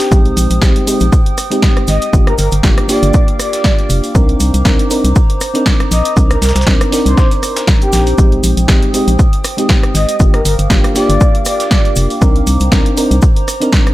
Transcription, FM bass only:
0, 0, Header, 1, 2, 480
1, 0, Start_track
1, 0, Key_signature, -3, "minor"
1, 0, Tempo, 504202
1, 111, Time_signature, 4, 2, 24, 8
1, 13269, End_track
2, 0, Start_track
2, 0, Title_t, "FM bass"
2, 0, Program_c, 0, 39
2, 110, Note_on_c, 0, 34, 96
2, 309, Note_off_c, 0, 34, 0
2, 350, Note_on_c, 0, 34, 91
2, 457, Note_off_c, 0, 34, 0
2, 481, Note_on_c, 0, 34, 78
2, 570, Note_off_c, 0, 34, 0
2, 590, Note_on_c, 0, 34, 94
2, 697, Note_off_c, 0, 34, 0
2, 962, Note_on_c, 0, 34, 96
2, 1050, Note_off_c, 0, 34, 0
2, 1790, Note_on_c, 0, 32, 90
2, 1897, Note_off_c, 0, 32, 0
2, 2030, Note_on_c, 0, 31, 97
2, 2230, Note_off_c, 0, 31, 0
2, 2271, Note_on_c, 0, 31, 89
2, 2377, Note_off_c, 0, 31, 0
2, 2401, Note_on_c, 0, 31, 81
2, 2490, Note_off_c, 0, 31, 0
2, 2511, Note_on_c, 0, 31, 94
2, 2617, Note_off_c, 0, 31, 0
2, 2882, Note_on_c, 0, 31, 101
2, 2971, Note_off_c, 0, 31, 0
2, 3711, Note_on_c, 0, 29, 92
2, 3817, Note_off_c, 0, 29, 0
2, 3951, Note_on_c, 0, 36, 98
2, 4150, Note_off_c, 0, 36, 0
2, 4190, Note_on_c, 0, 36, 85
2, 4297, Note_off_c, 0, 36, 0
2, 4322, Note_on_c, 0, 36, 78
2, 4410, Note_off_c, 0, 36, 0
2, 4431, Note_on_c, 0, 36, 95
2, 4537, Note_off_c, 0, 36, 0
2, 4801, Note_on_c, 0, 36, 94
2, 4890, Note_off_c, 0, 36, 0
2, 5631, Note_on_c, 0, 34, 90
2, 5737, Note_off_c, 0, 34, 0
2, 5871, Note_on_c, 0, 36, 92
2, 6070, Note_off_c, 0, 36, 0
2, 6111, Note_on_c, 0, 36, 92
2, 6217, Note_off_c, 0, 36, 0
2, 6241, Note_on_c, 0, 36, 77
2, 6330, Note_off_c, 0, 36, 0
2, 6351, Note_on_c, 0, 36, 92
2, 6457, Note_off_c, 0, 36, 0
2, 6720, Note_on_c, 0, 36, 99
2, 6810, Note_off_c, 0, 36, 0
2, 7550, Note_on_c, 0, 34, 84
2, 7749, Note_off_c, 0, 34, 0
2, 7790, Note_on_c, 0, 34, 94
2, 7989, Note_off_c, 0, 34, 0
2, 8030, Note_on_c, 0, 34, 91
2, 8137, Note_off_c, 0, 34, 0
2, 8161, Note_on_c, 0, 34, 79
2, 8250, Note_off_c, 0, 34, 0
2, 8270, Note_on_c, 0, 34, 93
2, 8377, Note_off_c, 0, 34, 0
2, 8641, Note_on_c, 0, 34, 100
2, 8730, Note_off_c, 0, 34, 0
2, 9470, Note_on_c, 0, 32, 88
2, 9577, Note_off_c, 0, 32, 0
2, 9710, Note_on_c, 0, 31, 97
2, 9910, Note_off_c, 0, 31, 0
2, 9950, Note_on_c, 0, 31, 90
2, 10057, Note_off_c, 0, 31, 0
2, 10081, Note_on_c, 0, 31, 75
2, 10170, Note_off_c, 0, 31, 0
2, 10190, Note_on_c, 0, 31, 99
2, 10297, Note_off_c, 0, 31, 0
2, 10562, Note_on_c, 0, 31, 99
2, 10650, Note_off_c, 0, 31, 0
2, 11390, Note_on_c, 0, 29, 92
2, 11497, Note_off_c, 0, 29, 0
2, 11630, Note_on_c, 0, 36, 96
2, 11829, Note_off_c, 0, 36, 0
2, 11870, Note_on_c, 0, 36, 90
2, 11977, Note_off_c, 0, 36, 0
2, 12001, Note_on_c, 0, 36, 76
2, 12090, Note_off_c, 0, 36, 0
2, 12110, Note_on_c, 0, 36, 97
2, 12217, Note_off_c, 0, 36, 0
2, 12481, Note_on_c, 0, 36, 105
2, 12570, Note_off_c, 0, 36, 0
2, 13269, End_track
0, 0, End_of_file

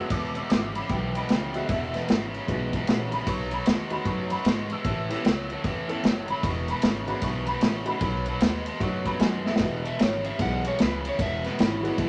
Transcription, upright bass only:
0, 0, Header, 1, 2, 480
1, 0, Start_track
1, 0, Tempo, 395517
1, 137, Time_signature, 4, 2, 24, 8
1, 14665, End_track
2, 0, Start_track
2, 0, Title_t, "Upright bass"
2, 0, Program_c, 0, 32
2, 129, Note_on_c, 0, 28, 93
2, 468, Note_off_c, 0, 28, 0
2, 620, Note_on_c, 0, 32, 95
2, 956, Note_off_c, 0, 32, 0
2, 1092, Note_on_c, 0, 35, 97
2, 1430, Note_off_c, 0, 35, 0
2, 1579, Note_on_c, 0, 37, 86
2, 1915, Note_off_c, 0, 37, 0
2, 2054, Note_on_c, 0, 28, 104
2, 2392, Note_off_c, 0, 28, 0
2, 2535, Note_on_c, 0, 32, 89
2, 2872, Note_off_c, 0, 32, 0
2, 3014, Note_on_c, 0, 35, 95
2, 3352, Note_off_c, 0, 35, 0
2, 3501, Note_on_c, 0, 34, 86
2, 3836, Note_off_c, 0, 34, 0
2, 3968, Note_on_c, 0, 35, 100
2, 4308, Note_off_c, 0, 35, 0
2, 4456, Note_on_c, 0, 39, 97
2, 4792, Note_off_c, 0, 39, 0
2, 4924, Note_on_c, 0, 42, 97
2, 5265, Note_off_c, 0, 42, 0
2, 5401, Note_on_c, 0, 44, 92
2, 5742, Note_off_c, 0, 44, 0
2, 5883, Note_on_c, 0, 33, 99
2, 6224, Note_off_c, 0, 33, 0
2, 6368, Note_on_c, 0, 37, 95
2, 6707, Note_off_c, 0, 37, 0
2, 6853, Note_on_c, 0, 40, 91
2, 7190, Note_off_c, 0, 40, 0
2, 7324, Note_on_c, 0, 30, 93
2, 7664, Note_off_c, 0, 30, 0
2, 7805, Note_on_c, 0, 28, 103
2, 8145, Note_off_c, 0, 28, 0
2, 8298, Note_on_c, 0, 32, 99
2, 8633, Note_off_c, 0, 32, 0
2, 8764, Note_on_c, 0, 35, 93
2, 9104, Note_off_c, 0, 35, 0
2, 9246, Note_on_c, 0, 33, 88
2, 9586, Note_off_c, 0, 33, 0
2, 9728, Note_on_c, 0, 35, 104
2, 10067, Note_off_c, 0, 35, 0
2, 10197, Note_on_c, 0, 39, 102
2, 10540, Note_off_c, 0, 39, 0
2, 10687, Note_on_c, 0, 42, 101
2, 11027, Note_off_c, 0, 42, 0
2, 11155, Note_on_c, 0, 42, 88
2, 11499, Note_off_c, 0, 42, 0
2, 11651, Note_on_c, 0, 28, 93
2, 11989, Note_off_c, 0, 28, 0
2, 12137, Note_on_c, 0, 32, 97
2, 12474, Note_off_c, 0, 32, 0
2, 12611, Note_on_c, 0, 35, 93
2, 12950, Note_off_c, 0, 35, 0
2, 13103, Note_on_c, 0, 37, 91
2, 13439, Note_off_c, 0, 37, 0
2, 13581, Note_on_c, 0, 28, 99
2, 13917, Note_off_c, 0, 28, 0
2, 14069, Note_on_c, 0, 32, 103
2, 14403, Note_off_c, 0, 32, 0
2, 14545, Note_on_c, 0, 35, 95
2, 14665, Note_off_c, 0, 35, 0
2, 14665, End_track
0, 0, End_of_file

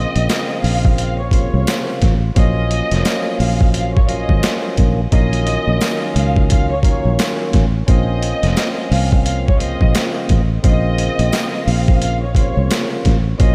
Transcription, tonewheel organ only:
0, 0, Header, 1, 2, 480
1, 0, Start_track
1, 0, Key_signature, -5, "minor"
1, 0, Tempo, 689655
1, 1645, Time_signature, 4, 2, 24, 8
1, 9428, End_track
2, 0, Start_track
2, 0, Title_t, "Tonewheel organ"
2, 0, Program_c, 0, 16
2, 0, Note_on_c, 0, 49, 98
2, 0, Note_on_c, 0, 53, 90
2, 0, Note_on_c, 0, 58, 91
2, 0, Note_on_c, 0, 60, 83
2, 0, Note_on_c, 0, 65, 108
2, 843, Note_off_c, 0, 49, 0
2, 845, Note_off_c, 0, 53, 0
2, 847, Note_off_c, 0, 58, 0
2, 850, Note_off_c, 0, 60, 0
2, 852, Note_off_c, 0, 65, 0
2, 917, Note_on_c, 0, 49, 96
2, 921, Note_on_c, 0, 53, 93
2, 926, Note_on_c, 0, 58, 84
2, 931, Note_on_c, 0, 48, 83
2, 935, Note_on_c, 0, 65, 101
2, 1487, Note_off_c, 0, 49, 0
2, 1489, Note_off_c, 0, 53, 0
2, 1492, Note_off_c, 0, 58, 0
2, 1494, Note_off_c, 0, 48, 0
2, 1496, Note_off_c, 0, 65, 0
2, 1634, Note_on_c, 0, 53, 95
2, 1639, Note_on_c, 0, 54, 85
2, 1644, Note_on_c, 0, 58, 88
2, 1648, Note_on_c, 0, 61, 86
2, 1653, Note_on_c, 0, 65, 105
2, 2763, Note_off_c, 0, 53, 0
2, 2765, Note_off_c, 0, 54, 0
2, 2767, Note_off_c, 0, 58, 0
2, 2770, Note_off_c, 0, 61, 0
2, 2772, Note_off_c, 0, 65, 0
2, 2837, Note_on_c, 0, 53, 90
2, 2841, Note_on_c, 0, 54, 90
2, 2846, Note_on_c, 0, 58, 82
2, 2851, Note_on_c, 0, 61, 81
2, 2855, Note_on_c, 0, 65, 96
2, 3318, Note_off_c, 0, 54, 0
2, 3321, Note_off_c, 0, 53, 0
2, 3322, Note_on_c, 0, 51, 98
2, 3323, Note_off_c, 0, 58, 0
2, 3327, Note_off_c, 0, 61, 0
2, 3327, Note_on_c, 0, 54, 86
2, 3330, Note_off_c, 0, 65, 0
2, 3331, Note_on_c, 0, 58, 85
2, 3335, Note_on_c, 0, 61, 77
2, 3340, Note_on_c, 0, 65, 102
2, 3483, Note_off_c, 0, 51, 0
2, 3485, Note_off_c, 0, 54, 0
2, 3487, Note_off_c, 0, 58, 0
2, 3490, Note_off_c, 0, 61, 0
2, 3492, Note_off_c, 0, 65, 0
2, 3567, Note_on_c, 0, 51, 95
2, 3571, Note_on_c, 0, 54, 86
2, 3576, Note_on_c, 0, 58, 86
2, 3581, Note_on_c, 0, 61, 92
2, 3585, Note_on_c, 0, 65, 112
2, 4689, Note_off_c, 0, 51, 0
2, 4691, Note_off_c, 0, 54, 0
2, 4694, Note_off_c, 0, 58, 0
2, 4696, Note_off_c, 0, 61, 0
2, 4698, Note_off_c, 0, 65, 0
2, 4759, Note_on_c, 0, 51, 91
2, 4764, Note_on_c, 0, 54, 87
2, 4768, Note_on_c, 0, 58, 92
2, 4773, Note_on_c, 0, 61, 82
2, 4777, Note_on_c, 0, 65, 103
2, 5328, Note_off_c, 0, 51, 0
2, 5331, Note_off_c, 0, 54, 0
2, 5333, Note_off_c, 0, 58, 0
2, 5335, Note_off_c, 0, 61, 0
2, 5337, Note_off_c, 0, 65, 0
2, 5475, Note_on_c, 0, 61, 91
2, 5479, Note_on_c, 0, 53, 90
2, 5484, Note_on_c, 0, 58, 81
2, 5488, Note_on_c, 0, 60, 87
2, 5493, Note_on_c, 0, 65, 98
2, 6603, Note_off_c, 0, 61, 0
2, 6605, Note_off_c, 0, 53, 0
2, 6607, Note_off_c, 0, 58, 0
2, 6610, Note_off_c, 0, 60, 0
2, 6612, Note_off_c, 0, 65, 0
2, 6675, Note_on_c, 0, 49, 91
2, 6679, Note_on_c, 0, 53, 89
2, 6684, Note_on_c, 0, 58, 89
2, 6688, Note_on_c, 0, 60, 80
2, 6693, Note_on_c, 0, 65, 98
2, 7246, Note_off_c, 0, 49, 0
2, 7248, Note_off_c, 0, 53, 0
2, 7251, Note_off_c, 0, 58, 0
2, 7253, Note_off_c, 0, 60, 0
2, 7255, Note_off_c, 0, 65, 0
2, 7395, Note_on_c, 0, 49, 93
2, 7400, Note_on_c, 0, 53, 87
2, 7404, Note_on_c, 0, 58, 91
2, 7409, Note_on_c, 0, 60, 82
2, 7413, Note_on_c, 0, 65, 109
2, 8523, Note_off_c, 0, 49, 0
2, 8526, Note_off_c, 0, 53, 0
2, 8528, Note_off_c, 0, 58, 0
2, 8530, Note_off_c, 0, 60, 0
2, 8532, Note_off_c, 0, 65, 0
2, 8597, Note_on_c, 0, 49, 92
2, 8602, Note_on_c, 0, 53, 90
2, 8606, Note_on_c, 0, 58, 85
2, 8610, Note_on_c, 0, 48, 83
2, 8615, Note_on_c, 0, 65, 102
2, 9167, Note_off_c, 0, 49, 0
2, 9170, Note_off_c, 0, 53, 0
2, 9172, Note_off_c, 0, 58, 0
2, 9174, Note_off_c, 0, 48, 0
2, 9176, Note_off_c, 0, 65, 0
2, 9314, Note_on_c, 0, 53, 92
2, 9318, Note_on_c, 0, 54, 88
2, 9323, Note_on_c, 0, 58, 89
2, 9328, Note_on_c, 0, 61, 89
2, 9332, Note_on_c, 0, 65, 101
2, 9428, Note_off_c, 0, 53, 0
2, 9428, Note_off_c, 0, 54, 0
2, 9428, Note_off_c, 0, 58, 0
2, 9428, Note_off_c, 0, 61, 0
2, 9428, Note_off_c, 0, 65, 0
2, 9428, End_track
0, 0, End_of_file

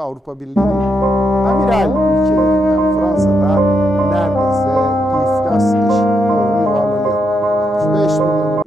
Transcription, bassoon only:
0, 0, Header, 1, 2, 480
1, 0, Start_track
1, 0, Key_signature, -3, "minor"
1, 0, Tempo, 918836
1, 295, Time_signature, 12, 3, 24, 8
1, 782, Tempo, 878477
1, 1262, Tempo, 791557
1, 2702, Tempo, 764331
1, 5135, End_track
2, 0, Start_track
2, 0, Title_t, "Bassoon"
2, 0, Program_c, 0, 70
2, 296, Note_on_c, 0, 55, 44
2, 339, Note_on_c, 0, 56, 39
2, 347, Note_off_c, 0, 55, 0
2, 373, Note_on_c, 0, 55, 50
2, 380, Note_off_c, 0, 56, 0
2, 1025, Note_on_c, 0, 63, 48
2, 1033, Note_off_c, 0, 55, 0
2, 1719, Note_off_c, 0, 63, 0
2, 1723, Note_on_c, 0, 62, 49
2, 2461, Note_on_c, 0, 60, 47
2, 2470, Note_off_c, 0, 62, 0
2, 3171, Note_off_c, 0, 60, 0
2, 3175, Note_on_c, 0, 58, 51
2, 3901, Note_on_c, 0, 56, 49
2, 3910, Note_off_c, 0, 58, 0
2, 5135, Note_off_c, 0, 56, 0
2, 5135, End_track
0, 0, End_of_file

